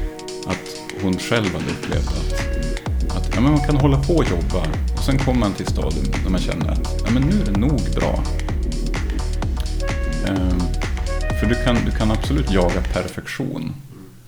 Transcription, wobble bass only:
X:1
M:4/4
L:1/16
Q:"Swing 16ths" 1/4=128
K:Ebm
V:1 name="Wobble bass" clef=bass
z16 | E,,, z3 E,,,3 z2 E,,, z6 | z16 | E,,, z3 E,,,3 z2 E,,, z6 |
z8 E,,,2 E,,,2 G,,,2 z2 | E,,, z3 E,,,3 z2 E,,, z6 | z16 |]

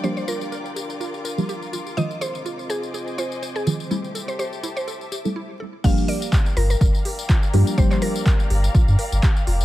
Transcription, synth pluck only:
X:1
M:4/4
L:1/16
Q:"Swing 16ths" 1/4=124
K:Gm
V:1 name="Synth pluck"
c c B6 z8 | e z c4 _A z3 c z2 A z2 | z3 c c z2 c3 z6 | f z d4 B B z8 |
c c B6 z8 |]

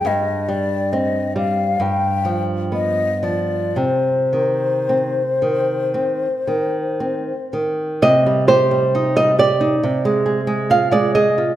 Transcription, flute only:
X:1
M:4/4
L:1/8
Q:1/4=66
K:Cm
V:1 name="Flute"
e d e f g z e d | c6- c z | z8 |]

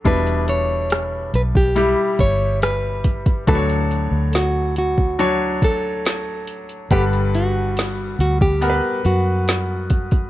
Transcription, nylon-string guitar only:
X:1
M:4/4
L:1/16
Q:1/4=70
K:Edor
V:1 name="Nylon-string guitar"
B2 c4 B G3 c2 B4 | A4 F2 F4 A6 | G2 F4 F G3 F6 |]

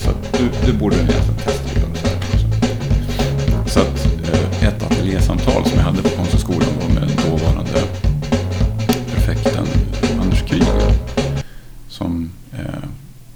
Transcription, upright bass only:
X:1
M:4/4
L:1/8
Q:"Swing" 1/4=210
K:Amix
V:1 name="Upright bass" clef=bass
E,,,2 E,,, ^G,,, D,,2 G,,,2 | A,,, A,,, C,,2 E,,2 F,,2 | A,,,2 A,,, C,, G,,,2 C,,2 | A,,, A,,, C,,2 E,,2 F,,2 |
A,,,2 A,,, C,, G,,,2 C,,2 | D,, D,, F,,2 A,,2 B,,2 | D,,2 D,, F,, B,,,2 F,,2 | D,, D,, F,,2 A,,2 B,,2 |
A,,,2 A,,, C,, G,,,2 F,,,2 | E,,, E,,, ^G,,,2 B,,,2 C,,2 |]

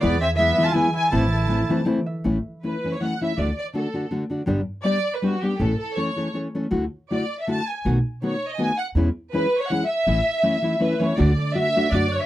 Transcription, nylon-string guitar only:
X:1
M:3/4
L:1/8
Q:"Swing" 1/4=162
K:Am
V:1 name="Nylon-string guitar"
[E,,B,,E,^G,B,E] z [E,G,B,E] [E,G,B,E] [E,G,B,E] z | [A,,E,A,CE] z [E,A,CE] [E,A,CE] [E,A,CE] z | [K:A] [A,,E,A,CE] z [E,A,CE] [E,A,CE] [E,A,CE] [E,A,CE] | [D,A,DF] z [D,A,DF] [D,A,DF] [D,A,DF] [D,A,DF] |
[=G,,D,=G,B,D=G] z [G,B,DG] z [G,B,DG] [G,B,DG] | [A,,E,A,CA] z [E,A,CA] [E,A,CA] [E,A,CA] [E,A,CA] | [D,A,EF] z [D,A,EF] z [D,A,EF] z | [B,,^D,A,B,F] z [D,A,B,F] z [D,A,B,F] z |
[E,,B,,E,G,CE] z [E,G,CE] z [E,G,CE] z | [A,,E,A,CE] z [E,A,CE] [E,A,CE] [E,A,CE] [E,A,CE] | [K:D] [D,A,DF] z [D,A,DF] [D,A,DF] [D,A,DF] z |]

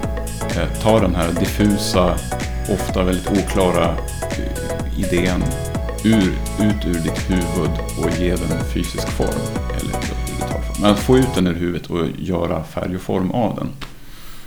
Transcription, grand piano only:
X:1
M:4/4
L:1/16
Q:"Swing 16ths" 1/4=126
K:A
V:1 name="Grand piano"
[A,EGAce] z2 [A,EGAce]4 [A,EGAce] z3 [A,EGAce]2 [A,EGAcg]3 | [B,,DFBdf] z2 [B,,DFBdf]4 [B,,DFBdf] z3 [B,,DFBdf]2 [E,EFGBg]3 | [E,EFGBe] z2 [E,EFGBe]4 [E,EFGBe] z3 [E,EFGBe]2 [E,EFGBg]3 | [A,EGAce] z2 [A,EGAce]4 [A,EGAce] z3 [A,EGAce]2 [A,EGAcg]3 |
[A,EGAce] z2 [A,EGAce]4 [A,EGAce] z3 [A,EGAce]2 [A,EGAcg]3 | [B,,DFBdf] z2 [B,,DFBdf]4 [B,,DFBdf] z3 [B,,DFBdf]2 [E,EFGBg]3 |]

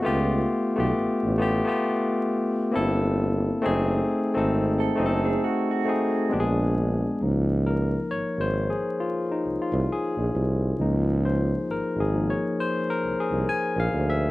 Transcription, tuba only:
X:1
M:4/4
L:1/16
Q:"Swing 16ths" 1/4=67
K:Gblyd
V:1 name="Tuba" clef=bass
D,,2 z _C,, =A,,, A,,,2 z4 z =G,,,4 | G,,,2 z A,,,3 G,,,2 z4 B,,,4 | D,,4 A,,, A,,,2 z3 C,, C,, z B,,, C,,2 | D,,4 A,,, A,,,2 z3 C,, C,, z B,,, =D,,2 |]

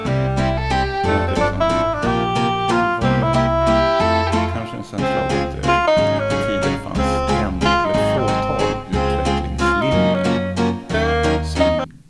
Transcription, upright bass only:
X:1
M:3/4
L:1/8
Q:"Swing" 1/4=182
K:F
V:1 name="Upright bass" clef=bass
C,,6 | F,,2 G,,,2 A,,,2 | B,,,6 | C,,6 |
F,,4 z2 | [K:Db] D,,6 | A,,,6 | D,,6 |
A,,,6 | D,,6 | G,,6 | E,,6 |]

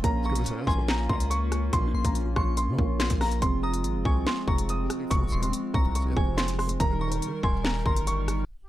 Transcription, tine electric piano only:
X:1
M:4/4
L:1/8
Q:1/4=142
K:Fm
V:1 name="Tine electric piano"
[B,Bdf]8- | [B,Bdf]4- [B,Bdf] [B,Bdf]3 | [F,CFA]8- | [F,CFA]4- [F,CFA] [F,FAc]3 |
[E,G,EB]8 |]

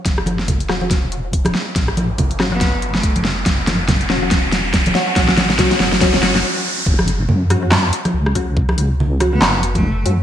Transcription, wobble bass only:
X:1
M:4/4
L:1/8
Q:"Swing 16ths" 1/4=141
K:F#phr
V:1 name="Wobble bass" clef=bass
F,,,3 E,,,4 z | A,,,2 G,,,4 F,,,2 | F,,,3 E,,,4 z | A,,,2 z F,,,2 F,,, z2 |
F,,,2 F,,3 z C,,2- | C,,4 F,,,3 F,, |]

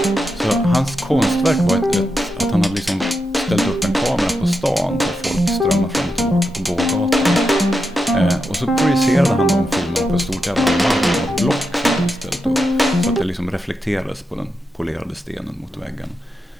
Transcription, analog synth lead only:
X:1
M:4/4
L:1/16
Q:"Swing 16ths" 1/4=127
K:Gm
V:1 name="Analog synth lead"
G, z3 B, F, z3 C4 F, B, G | G, z3 B, F, z3 C4 F, B, G | G, z3 B, F, z3 C4 F, B, G | G, z3 B, F, z3 C4 F, B, G |
G, z3 B, F, z3 C4 F, B, G | G, z3 B, F, z3 C4 F, B, G | G, z3 B, F, z3 C4 F, B, G |]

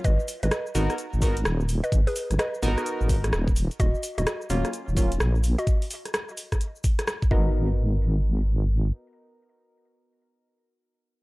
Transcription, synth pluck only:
X:1
M:4/4
L:1/16
Q:"Swing 16ths" 1/4=128
K:G#m
V:1 name="Synth pluck"
[Bd]2 z [Bd]2 z8 z2 [Bd] | z [GB]2 z [Bd]2 z8 z2 | [Fd]2 z [Fd]2 z8 z2 [Fd] | z12 z2 d2- |
d16- | d16 |]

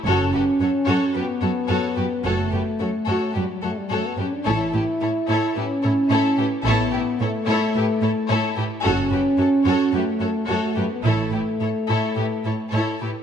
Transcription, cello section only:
X:1
M:4/4
L:1/8
Q:1/4=109
K:Amix
V:1 name="Cello section" clef=bass
F,, F,, F,, F,, F,, F,, F,, F,, | F,, F,, F,, F,, F,, F,, F,, F,, | A,, A,, A,, A,, A,, A,, A,, A,, | A,, A,, A,, A,, A,, A,, A,, A,, |
F,, F,, F,, F,, F,, F,, F,, F,, | A,, A,, A,, A,, A,, A,, A,, A,, |]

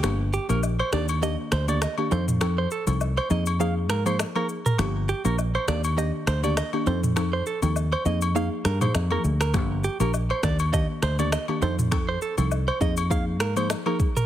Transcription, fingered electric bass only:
X:1
M:4/4
L:1/16
Q:"Swing 16ths" 1/4=101
K:Eb
V:1 name="Fingered electric bass" clef=bass
G,,,3 B,,,3 E,,4 D,,3 z F,,2- | F,,3 C,,3 F,,4 A,,3 z3 | G,,,3 B,,,3 E,,4 D,,3 z F,,2- | F,,3 E,,3 F,,4 G,,2 F,,2 D,,2 |
G,,,3 B,,,3 E,,4 D,,3 z F,,2- | F,,3 C,,3 F,,4 A,,3 z3 |]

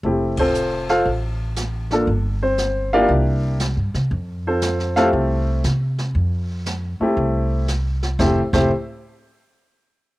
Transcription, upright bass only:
X:1
M:4/4
L:1/8
Q:"Swing" 1/4=118
K:F
V:1 name="Upright bass" clef=bass
F,,,4 A,,,4 | G,,,4 C,,2- (3C,, G,, C, | F,,4 C,,2 C,2 | F,,3 z C,,4 |
F,,, F,,, z6 |]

